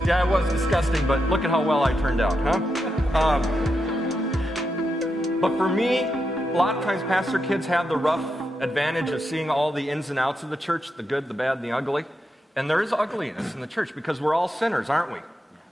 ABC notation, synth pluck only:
X:1
M:4/4
L:1/8
Q:1/4=133
K:Am
V:1 name="Synth pluck"
z8 | E E2 E E E A2 | E E2 E E E B2 | C C2 C C C B2 |
C C2 C C C B2 | [CAB]8- | [CAB]8 |]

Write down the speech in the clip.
Yeah, it was disgusting, but look at how well I turned out, huh? Um, but for me, a lot of times pastor kids have the rough advantage of seeing all the ins and outs of the church the good, the bad, and the ugly. And there is ugliness in the church because we're all sinners, aren't we?